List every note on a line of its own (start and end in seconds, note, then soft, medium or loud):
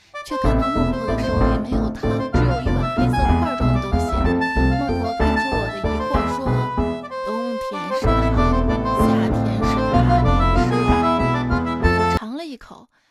0.14 0.21 D5 medium
0.31 0.44 C5 medium
0.44 0.58 A1 medium
0.44 0.58 A2 medium
0.44 0.58 C3 medium
0.44 0.58 A3 soft
0.44 0.58 B3 soft
0.44 0.58 E4 medium
0.44 0.52 E5 medium
0.61 0.90 E5 medium
0.75 0.89 E1 soft
0.75 0.90 E1 soft
0.75 0.90 E2 soft
0.75 0.89 C3 soft
0.75 0.89 A3 soft
0.75 0.90 B3 soft
0.75 0.90 E4 soft
0.92 1.09 C5 medium
1.07 1.21 A1 soft
1.07 1.22 A1 soft
1.07 1.22 A2 soft
1.07 1.22 C3 soft
1.07 1.22 A3 soft
1.07 1.22 B3 soft
1.07 1.22 E4 soft
1.07 1.15 D5 medium
1.23 1.53 C5 medium
1.28 1.31 F#1 soft
1.28 1.32 F#1 soft
1.32 1.36 G1 soft
1.36 1.39 G#1 medium
1.36 1.40 G#1 medium
1.36 1.53 A1 medium
1.40 1.54 A1 medium
1.40 1.54 A2 medium
1.40 1.54 D3 medium
1.40 1.54 A3 soft
1.40 1.54 C4 soft
1.40 1.54 F4 medium
1.71 1.85 A1 soft
1.71 1.85 A2 soft
1.71 1.85 D3 soft
1.71 1.85 A3 soft
1.71 1.85 C4 soft
1.71 1.85 F4 soft
2.02 2.16 A1 soft
2.02 2.17 A1 soft
2.02 2.16 A2 soft
2.02 2.16 D3 soft
2.02 2.16 A3 soft
2.02 2.16 C4 soft
2.02 2.17 F4 soft
2.02 2.17 D5 medium
2.19 2.26 C5 medium
2.33 2.47 B1 medium
2.33 2.48 B1 medium
2.33 2.48 B2 medium
2.33 2.47 D3 medium
2.33 2.47 F3 medium
2.33 2.48 B3 medium
2.33 2.48 F4 medium
2.33 2.40 F5 medium
2.50 2.58 F5 medium
2.58 2.62 E5 medium
2.65 2.79 F1 medium
2.65 2.79 F1 soft
2.65 2.80 F2 soft
2.65 2.79 D3 soft
2.65 2.79 F3 soft
2.65 2.79 B3 soft
2.65 2.80 F4 soft
2.65 2.82 D5 medium
2.82 2.97 E5 medium
2.96 3.10 B1 soft
2.96 3.11 B1 medium
2.96 3.11 B2 soft
2.96 3.10 D3 soft
2.96 3.10 F3 soft
2.96 3.11 B3 soft
2.96 3.11 F4 soft
2.96 3.04 F5 medium
3.13 3.21 C#2 soft
3.13 3.42 G#5 medium
3.17 3.21 C#2 soft
3.17 3.25 D2 soft
3.21 3.24 D2 soft
3.21 3.28 D#2 medium
3.21 3.29 D#2 medium
3.28 3.42 E2 medium
3.28 3.42 E3 medium
3.28 3.42 G#3 soft
3.28 3.42 B3 soft
3.28 3.42 G#4 medium
3.45 3.59 E5 medium
3.60 3.74 B1 medium
3.60 3.74 B1 soft
3.60 3.74 B2 soft
3.60 3.74 E3 soft
3.60 3.74 G#3 soft
3.60 3.74 B3 soft
3.60 3.74 G#4 soft
3.60 3.75 E5 medium
3.75 3.90 D5 medium
3.92 4.05 E2 soft
3.92 4.06 E2 soft
3.92 4.06 E3 soft
3.92 4.05 G#3 soft
3.92 4.05 B3 soft
3.92 4.06 G#4 soft
3.92 4.08 F5 medium
4.08 4.23 E5 medium
4.12 4.15 D2 soft
4.12 4.16 D2 soft
4.12 4.19 D#2 soft
4.16 4.20 D#2 soft
4.16 4.23 E2 medium
4.20 4.24 E2 medium
4.20 4.37 F2 medium
4.25 4.38 F2 medium
4.25 4.38 F3 medium
4.25 4.38 A3 soft
4.25 4.38 C4 soft
4.25 4.38 A4 medium
4.25 4.32 A5 medium
4.41 4.73 A5 medium
4.56 4.69 C2 soft
4.56 4.70 C2 soft
4.56 4.70 C3 soft
4.56 4.70 F3 soft
4.56 4.70 A3 soft
4.56 4.70 C4 soft
4.56 4.70 A4 soft
4.71 4.88 F5 medium
4.88 5.02 F2 soft
4.88 5.02 F3 soft
4.88 5.02 A3 soft
4.88 5.02 C4 soft
4.88 5.02 A4 soft
4.88 5.03 G5 medium
5.04 5.19 F5 medium
5.19 5.33 D2 medium
5.19 5.33 D3 medium
5.19 5.33 E3 medium
5.19 5.33 A3 medium
5.19 5.33 D4 medium
5.19 5.33 A4 medium
5.19 5.34 A5 medium
5.36 5.68 A5 medium
5.51 5.65 A1 soft
5.51 5.65 A1 medium
5.51 5.65 A2 soft
5.51 5.65 E3 soft
5.51 5.65 A3 soft
5.51 5.65 D4 soft
5.51 5.65 A4 soft
5.68 5.82 E5 medium
5.83 5.97 D2 medium
5.83 5.97 D2 soft
5.83 5.97 D3 soft
5.83 5.96 E3 soft
5.83 5.97 A3 soft
5.83 5.97 D4 soft
5.83 5.97 A4 soft
5.83 5.98 D5 medium
5.99 6.15 C5 medium
6.14 6.27 E2 medium
6.14 6.28 E2 medium
6.14 6.28 E3 medium
6.14 6.28 G#3 medium
6.14 6.28 B3 soft
6.14 6.28 G#4 medium
6.14 6.30 E5 medium
6.30 6.37 B4 medium
6.45 6.59 B1 medium
6.45 6.59 B1 soft
6.45 6.59 B2 soft
6.45 6.59 E3 soft
6.45 6.59 G#3 soft
6.45 6.59 B3 soft
6.45 6.59 G#4 soft
6.45 6.79 B4 medium
6.77 6.91 E2 soft
6.77 6.91 E3 soft
6.77 6.90 G#3 soft
6.77 6.91 B3 soft
6.77 6.91 G#4 soft
6.77 7.00 E5 medium
7.03 7.06 D5 medium
7.11 7.69 C5 medium
7.73 7.87 D4 medium
7.73 7.90 D5 medium
7.90 7.97 C4 soft
7.90 7.97 C5 medium
8.02 8.34 A1 medium
8.02 8.34 A2 medium
8.02 8.33 C3 medium
8.02 8.34 A3 soft
8.02 8.34 B3 medium
8.02 8.35 B3 soft
8.02 8.34 A4 medium
8.06 8.35 E4 medium
8.06 8.20 E4 medium
8.06 8.20 E5 medium
8.21 8.28 E4 medium
8.21 8.28 E5 medium
8.35 8.66 E1 soft
8.35 8.66 E2 soft
8.35 8.64 C3 soft
8.35 8.66 A3 soft
8.35 8.66 B3 soft
8.35 8.67 B3 soft
8.35 8.52 D4 medium
8.35 8.67 E4 soft
8.35 8.66 A4 soft
8.35 8.51 D5 medium
8.52 8.60 C4 soft
8.52 8.59 C5 medium
8.66 8.98 A1 soft
8.66 8.98 A2 soft
8.66 8.97 C3 soft
8.66 8.97 A3 soft
8.66 8.98 B3 soft
8.66 8.76 D4 medium
8.66 8.98 A4 soft
8.66 8.76 D5 medium
8.70 8.99 E4 soft
8.84 9.13 C4 soft
8.84 9.13 C5 medium
8.97 9.29 A1 medium
8.97 9.29 A2 medium
8.97 9.28 D3 medium
8.97 9.28 A3 soft
8.97 9.29 C4 medium
8.97 9.30 C4 soft
8.97 9.29 D4 soft
8.97 9.29 F4 medium
9.02 9.30 F4 medium
9.29 9.60 A1 medium
9.29 9.60 A1 soft
9.29 9.60 A2 soft
9.29 9.58 D3 soft
9.29 9.60 A3 soft
9.29 9.61 C4 soft
9.29 9.61 D4 soft
9.29 9.61 F4 soft
9.29 9.62 F4 soft
9.60 9.92 A1 soft
9.60 9.92 A2 soft
9.60 9.90 D3 soft
9.60 9.91 A3 soft
9.60 9.92 C4 soft
9.60 9.77 D4 medium
9.60 9.92 D4 soft
9.60 9.92 F4 soft
9.60 9.76 D5 medium
9.64 9.93 F4 soft
9.77 9.92 C4 medium
9.77 9.92 C5 medium
9.92 10.23 B1 medium
9.92 10.24 B1 medium
9.92 10.23 B2 medium
9.92 10.21 D3 medium
9.92 10.22 F3 soft
9.92 10.23 B3 medium
9.92 10.23 D4 medium
9.92 10.00 F4 medium
9.92 10.23 F4 medium
9.92 10.24 F4 medium
9.92 10.00 F5 medium
10.08 10.17 F4 medium
10.08 10.17 F5 medium
10.17 10.21 E4 medium
10.17 10.20 E5 medium
10.22 10.55 F1 soft
10.22 10.55 F1 medium
10.22 10.55 F2 soft
10.22 10.52 D3 soft
10.22 10.53 F3 soft
10.22 10.54 B3 soft
10.22 10.55 B3 soft
10.22 10.54 D4 soft
10.22 10.55 F4 soft
10.22 10.39 D5 medium
10.26 10.40 D4 medium
10.26 10.55 F4 soft
10.39 10.55 E4 medium
10.39 10.55 E5 medium
10.53 10.86 B1 soft
10.53 10.87 B1 soft
10.53 10.86 B2 soft
10.53 10.85 D3 soft
10.53 10.86 F3 soft
10.53 10.86 B3 soft
10.53 10.86 D4 soft
10.53 10.63 F4 medium
10.53 10.86 F4 soft
10.53 10.63 F5 medium
10.58 10.87 F4 soft
10.71 11.01 G#4 medium
10.71 11.01 G#5 medium
10.85 11.18 E2 medium
10.85 10.87 E3 medium
10.85 11.15 E3 medium
10.85 11.16 G#3 soft
10.85 11.17 G#3 medium
10.85 11.17 B3 soft
10.85 11.18 B3 soft
10.85 11.18 E4 medium
10.85 11.19 G#4 medium
11.03 11.18 E4 medium
11.03 11.17 E5 medium
11.17 11.49 B1 soft
11.17 11.50 B1 medium
11.17 11.49 B2 soft
11.17 11.47 E3 soft
11.17 11.48 G#3 soft
11.17 11.49 G#3 soft
11.17 11.49 B3 soft
11.17 11.49 E4 soft
11.17 11.34 E4 medium
11.17 11.50 G#4 soft
11.17 11.34 E5 medium
11.34 11.42 D4 medium
11.34 11.41 D5 medium
11.48 11.81 E2 soft
11.48 11.82 E2 soft
11.48 11.50 E3 soft
11.48 11.81 E3 soft
11.48 11.81 G#3 soft
11.48 11.81 B3 soft
11.48 11.81 E4 soft
11.48 11.58 F4 medium
11.48 11.82 G#4 soft
11.48 11.58 F5 medium
11.66 11.73 E4 medium
11.66 11.73 E5 medium
11.80 12.13 F2 medium
11.80 12.14 F2 medium
11.80 11.82 F3 medium
11.80 12.11 F3 medium
11.80 12.13 A3 soft
11.80 12.13 C4 soft
11.80 12.14 C4 soft
11.80 12.14 F4 medium
11.80 11.98 A4 medium
11.80 11.96 A5 medium
11.84 12.14 A4 medium
11.98 12.17 A4 medium
11.98 12.17 A5 loud
12.13 12.17 F3 soft
12.13 12.17 A3 soft